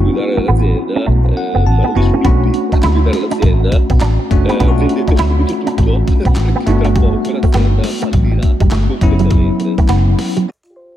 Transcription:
Already playing: tine electric piano B3 C#4 E4 F#4
0.19 muted clean electric guitar stroke
0.37 clean electric guitar A3, muted fingered electric bass stroke
0.48 fingered electric bass A1, clean electric guitar B3
0.77 muted clean electric guitar stroke
0.95 clean electric guitar C#4
1.06 fingered electric bass B1, clean electric guitar A3
1.25 muted clean electric guitar stroke
1.37 tine electric piano F#5
1.54 fingered electric bass F#1, clean electric guitar B3
1.66 fingered electric bass A1, tine electric piano A5
1.84 clean electric guitar B3
1.95 fingered electric bass F#1, tine electric piano B3 C#4 E4 F#4, muted clean electric guitar stroke
2.13 clean electric guitar A3
2.24 fingered electric bass B1, tine electric piano A3 C#4 D4 F#4, clean electric guitar B3, kick, closed hi-hat
2.54 muted clean electric guitar stroke, closed hi-hat
2.72 clean electric guitar D4, muted fingered electric bass stroke, kick, closed hi-hat
2.83 fingered electric bass D2, clean electric guitar E4, snare, clap, closed hi-hat
3.13 muted clean electric guitar stroke, snare, closed hi-hat
3.31 clean electric guitar D4, closed hi-hat
3.42 fingered electric bass A1, clean electric guitar A3, kick, closed hi-hat
3.60 muted clean electric guitar stroke
3.72 kick, closed hi-hat
3.90 fingered electric bass B1, clean electric guitar B3, kick, closed hi-hat
4.00 fingered electric bass A1, clean electric guitar D4, snare, clap, closed hi-hat
4.19 muted clean electric guitar stroke
4.31 fingered electric bass F#1, tine electric piano A3 C#4 D4 F#4, kick, closed hi-hat
4.49 clean electric guitar B3, closed hi-hat
4.60 fingered electric bass B1, tine electric piano A3 C#4 D4 F4, clean electric guitar B3, kick, closed hi-hat
4.68 tine electric piano F#4
4.89 muted clean electric guitar stroke, closed hi-hat
5.08 clean electric guitar D4, muted fingered electric bass stroke, kick, closed hi-hat
5.18 fingered electric bass D2, clean electric guitar E4, snare, clap, closed hi-hat
5.48 muted clean electric guitar stroke, closed hi-hat
5.66 clean electric guitar D4, closed hi-hat
5.78 fingered electric bass A1, clean electric guitar A3, kick, closed hi-hat
5.96 muted clean electric guitar stroke
6.08 kick, closed hi-hat
6.25 fingered electric bass B1, clean electric guitar B3, kick, closed hi-hat
6.36 fingered electric bass A1, snare, clap, closed hi-hat
6.55 clean electric guitar B3
6.66 fingered electric bass G1, tine electric piano A3 B3 D4 F#4, muted clean electric guitar stroke, closed hi-hat
6.84 clean electric guitar A3, closed hi-hat
6.96 clean electric guitar G3, kick, closed hi-hat
7.25 muted clean electric guitar stroke, closed hi-hat
7.43 clean electric guitar A3, muted fingered electric bass stroke, kick, closed hi-hat
7.53 fingered electric bass G1, clean electric guitar B3, snare, clap, closed hi-hat
7.84 muted clean electric guitar stroke, snare, open hi-hat
8.02 clean electric guitar A3, closed hi-hat
8.13 fingered electric bass A1, clean electric guitar F#3, kick, closed hi-hat
8.32 muted clean electric guitar stroke
8.43 kick, closed hi-hat
8.60 fingered electric bass F#1, clean electric guitar G3, kick, closed hi-hat
8.71 fingered electric bass G1, clean electric guitar A3, snare, clap, closed hi-hat
8.90 muted clean electric guitar stroke
9.01 fingered electric bass F#1, tine electric piano F#3 B3 C#4 E4, kick, closed hi-hat
9.19 clean electric guitar F#3, closed hi-hat
9.30 clean electric guitar F#3, kick, closed hi-hat
9.60 muted clean electric guitar stroke, closed hi-hat
9.78 clean electric guitar A3, muted fingered electric bass stroke, kick, closed hi-hat
9.88 fingered electric bass F#1, clean electric guitar B3, snare, clap, closed hi-hat
10.19 muted clean electric guitar stroke, snare, open hi-hat
10.36 clean electric guitar F#3, closed hi-hat

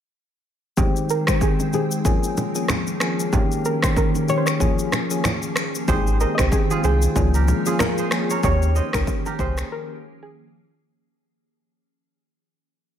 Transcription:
0.77 synth keys D#3 G#3 C4 G4, ambient pad D#3 G#3 C4 G5, kick, low conga, shaker
0.96 shaker
1.10 synth pluck A#4, shaker
1.27 synth keys D#3 G#3 C4 G4, synth pluck C5, finger snap, kick, cross-stick, low bongo, shaker
1.41 synth pluck G#4, kick, high bongo, shaker
1.60 high bongo, shaker
1.73 synth keys D#3 G#3 C4 G4, synth pluck G#4, low bongo, shaker
1.91 shaker
2.05 synth keys F3 A#3 C#4 G#4, ambient pad F3 A#3 C#4 G#4, kick, low conga, shaker
2.23 shaker
2.37 high bongo, low bongo, shaker
2.55 synth keys F3 A#3 C#4 G#4, shaker
2.68 finger snap, cross-stick, high bongo, low conga, shaker
2.87 shaker
3.00 synth keys F3 A#3 C#4 G#4, finger snap, cross-stick, shaker
3.20 shaker
3.32 synth keys D#3 A#3 C#4 G4, ambient pad D#3 A#3 G4, kick, low conga, shaker
3.52 shaker
3.65 synth pluck A#4, shaker
3.83 synth keys D#3 A#3 C#4 G4, synth pluck C5, finger snap, kick, cross-stick, low bongo, shaker
3.96 synth pluck A#4, kick, high bongo, shaker
4.15 high bongo, shaker
4.28 synth keys D#3 A#3 C#4 G4, synth pluck C#5, low bongo, shaker
4.38 synth pluck C5
4.46 synth pluck C#5, finger snap, cross-stick, shaker
4.60 synth keys F3 A#3 C#4 G#4, ambient pad F3 A#3 G#4, kick, low conga, shaker
4.79 shaker
4.92 finger snap, cross-stick, high bongo, low bongo, shaker
5.10 synth keys F3 A#3 C#4 G#4, shaker
5.24 finger snap, cross-stick, high bongo, low conga, shaker
5.43 shaker
5.56 finger snap, cross-stick, shaker
5.75 shaker
5.88 sub bass G#1, synth keys D#3 G#3 C4 G4, ambient pad D#3 G#3 C4 G5, kora G#4 C5, kick, low conga, shaker
6.07 shaker
6.20 synth pluck A#4, kora C5 D#5, shaker
6.35 sub bass C2, synth keys D#3 G#3 C4 G4, synth pluck D#5, kick, cross-stick
6.39 synth pluck C5, finger snap, low bongo, shaker
6.52 synth pluck G#4, kick, high bongo, shaker
6.70 kora F4 G#4, high bongo, shaker
6.83 sub bass C2, synth keys D#3 G#3 C4 G4, kora G#4 C5, synth pluck G#4, low bongo, shaker
7.02 shaker
7.15 sub bass C#2, synth keys F3 A#3 C#4 G#4, ambient pad F3 A#3 C#4 G#4, kick, low conga, shaker
7.34 kora G4 A#4, shaker
7.48 high bongo, low bongo, shaker
7.66 synth keys F3 A#3 C#4 G#4, kora F4 G#4, shaker
7.79 synth pluck A#4, finger snap, cross-stick, high bongo, low conga, shaker
7.98 kora G#4 C5, shaker
8.11 synth keys F3 A#3 C#4 G#4, finger snap, cross-stick, shaker
8.30 kora A#4 C#5, shaker
8.43 sub bass D#2, synth keys D#3 A#3 C#4 G4, ambient pad D#3 G4, kora A#4 C#5, synth pluck C#5, kick, low conga, shaker
8.62 shaker
8.76 kora C5 D#5, shaker
8.93 sub bass C#2, synth keys D#3 A#3 C#4 G4, synth pluck A#4, finger snap, kick, cross-stick, low bongo, shaker
9.07 kick, high bongo, shaker
9.26 kora G4 A#4, high bongo, shaker
9.39 sub bass C2, synth keys D#3 A#3 C#4 G4, kora G#4 C5, synth pluck C5, kick, low bongo, shaker
9.58 finger snap, cross-stick, shaker
9.71 ambient pad F3 A#3 C#4 G#4, synth pluck A#4
10.23 synth pluck G#4

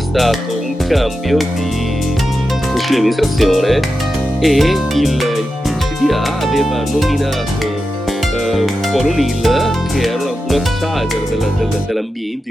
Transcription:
Already playing: fingered electric bass F1, harp D3 F3 A#3 D4 G4, ambient pad F3 C4 D4 A4
0.19 fingered electric bass F1, open hi-hat, cabasa
0.34 harp D4, vibraphone C5, finger snap, cabasa
0.50 open hi-hat, cabasa
0.80 fingered electric bass F2, kick, open hi-hat, cabasa
0.95 harp A4, vibraphone F5, kick, cabasa
1.10 open hi-hat, cabasa
1.25 fingered electric bass F2
1.40 finger snap, open hi-hat, cabasa
1.56 harp C4 D4 A4, vibraphone C6, cabasa
1.71 fingered electric bass F1, open hi-hat, cabasa
1.87 vibraphone C5
2.01 open hi-hat, cabasa
2.17 fingered electric bass C2, harp C3, ambient pad C3 D#4 G4, mandolin A#4, kick, cabasa
2.32 open hi-hat, cabasa
2.48 mandolin C5, vibraphone F5
2.62 fingered electric bass C2, mid tom, open hi-hat, cabasa
2.77 harp D#4, finger snap, cabasa
2.80 finger snap
2.84 finger snap
2.88 finger snap
2.92 open hi-hat, cabasa
3.23 fingered electric bass G1, open hi-hat, cabasa
3.38 harp G4, vibraphone C5, mandolin D#5, kick, cabasa
3.53 open hi-hat, cabasa
3.69 fingered electric bass G1
3.84 finger snap, open hi-hat, cabasa
3.99 harp C4 D#4 G4, mandolin D#5, vibraphone F5, cabasa
4.14 fingered electric bass C2, mid tom, open hi-hat, cabasa
4.43 open hi-hat, cabasa
4.59 fingered electric bass D2, harp D3, ambient pad D3 D4 F#4 A4, mandolin C5, kick, cabasa
4.75 open hi-hat, cabasa
4.91 vibraphone C5, mandolin D5
5.04 fingered electric bass D2, open hi-hat, cabasa
5.20 harp F#4, mandolin D5, finger snap, cabasa
5.35 open hi-hat, cabasa
5.51 vibraphone F#5
5.64 fingered electric bass A1, open hi-hat, cabasa
5.81 harp A4, mandolin C5, kick, cabasa
5.95 open hi-hat, cabasa
6.11 fingered electric bass A1
6.25 finger snap, open hi-hat, cabasa
6.41 harp D4 F#4 A4, mandolin A4, vibraphone C5, cabasa
6.56 fingered electric bass D2, open hi-hat, cabasa
6.86 open hi-hat, cabasa
7.01 fingered electric bass G1, harp G2, ambient pad G3 F4 A#4, mandolin C5, vibraphone F5, kick, cabasa
7.16 open hi-hat, cabasa
7.32 mandolin D5
7.46 fingered electric bass G1, mid tom, open hi-hat, cabasa
7.49 mid tom
7.51 mid tom
7.54 mid tom
7.56 mid tom
7.59 harp D4, finger snap, mid tom, cabasa
7.77 open hi-hat
7.94 vibraphone C5
8.08 fingered electric bass G2, open hi-hat, cabasa
8.23 harp G4, mandolin F5, kick, cabasa
8.38 open hi-hat, cabasa
8.53 fingered electric bass G2, vibraphone F5
8.68 finger snap, open hi-hat, cabasa
8.84 harp A#3 D4 G4, mandolin F5, cabasa
8.99 fingered electric bass G1, mid tom, open hi-hat, cabasa
9.06 open hi-hat
9.14 open hi-hat
9.21 open hi-hat
9.28 open hi-hat, cabasa
9.44 fingered electric bass F1, ambient pad F3 C4 A4, harp F3, mandolin A4, vibraphone C5, kick, cabasa
9.59 open hi-hat, cabasa
9.74 mandolin C5
9.89 fingered electric bass F1, open hi-hat, cabasa
10.04 harp D4, vibraphone F5, finger snap, cabasa
10.19 open hi-hat, cabasa
10.49 fingered electric bass F2, kick, open hi-hat, cabasa
10.65 harp G2, ambient pad G3 A4 B4, mandolin B4, kick, cabasa
10.80 cabasa
10.95 fingered electric bass G1, vibraphone B4
11.10 finger snap, open hi-hat, cabasa
11.26 harp B3 D4 A4, cabasa
11.40 fingered electric bass G1, open hi-hat, cabasa
11.56 vibraphone F5, kick
11.71 mid tom, open hi-hat, cabasa
11.87 ambient pad C3 G3 D#4 C5

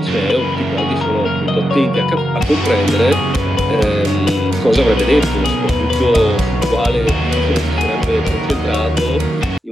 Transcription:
Already playing: clean electric guitar F#3 C#4 F#4
0.07 overdriven electric guitar F#2 C#3 E3 A#3 C#4, clean electric guitar F#2 F#4
0.30 clean electric guitar A#3 B4
0.55 clean electric guitar E4 A#4
0.78 clean electric guitar F#4 G#4
0.91 clean electric guitar G#4
1.01 clean electric guitar C#3 A#4
1.25 clean electric guitar A#3 A#4
1.48 clean electric guitar F#3 D#5
1.71 clean electric guitar A#3 C#5
1.94 clean electric guitar F#2 B4
2.17 clean electric guitar A#3 A#4
2.40 clean electric guitar F#2 F#4, overdriven electric guitar F#2 C#3 E3 A#3 C#4, analog synth bass F#2, kick, crash
2.45 overdriven electric guitar F#4
2.63 clean electric guitar B3 B4, ride
2.88 clean electric guitar C#4 A#4, snare, ride
3.00 clean electric guitar E4
3.11 clean electric guitar F#4 G#4, ride
3.34 analog synth bass F#2, clean electric guitar C#3 B4, kick, snare, ride
3.57 analog synth bass F#2, clean electric guitar B4, kick, ride
3.81 analog synth bass F#2, clean electric guitar F#3 D#5, kick, ride
4.04 clean electric guitar C#5, snare, ride
4.27 clean electric guitar F#2 B4, snare, ride
4.50 clean electric guitar B3 A#4, snare, ride
4.74 analog synth bass B1, overdriven electric guitar B2 F#3 B3 D#4, clean electric guitar B2 F#4, kick, ride
4.97 clean electric guitar B4, ride
5.02 clean electric guitar C#4
5.20 clean electric guitar D#4 A#4, snare, ride
5.44 clean electric guitar G#4 A#4, snare, ride
5.68 analog synth bass D#2, clean electric guitar F#2 B4, kick, snare, ride
5.90 clean electric guitar C#4 B4, snare, ride
6.14 analog synth bass F#2, clean electric guitar F#3 D#5, kick, snare, ride
6.37 analog synth bass B1, clean electric guitar C#4 C#5, kick, ride
6.61 clean electric guitar B2 B4, snare, ride
6.84 analog synth bass B1, clean electric guitar C#3 A#4, kick, ride
7.07 analog synth bass D#2, clean electric guitar D#3 F#4, overdriven electric guitar D#3 F#3 A#3, kick, ride
7.11 overdriven electric guitar D#4
7.31 clean electric guitar C#4 B4, ride
7.55 clean electric guitar D#4 A#4, snare, ride
7.77 clean electric guitar F#4 G#4, ride
8.00 analog synth bass D#2, clean electric guitar D#3 A#4, kick, ride
8.24 analog synth bass D#2, clean electric guitar C#4 A#4, kick, ride
8.47 analog synth bass D#2, clean electric guitar F#3 D#5, kick, ride
8.52 snare
8.70 clean electric guitar C#4 C#5, ride
8.94 clean electric guitar D#3 B4, snare, ride
9.19 clean electric guitar C#4 A#4, ride
9.42 overdriven electric guitar F#2 C#3 E3 A#3, clean electric guitar F#2 F#4, analog synth bass F#2, kick, ride
9.46 overdriven electric guitar C#4

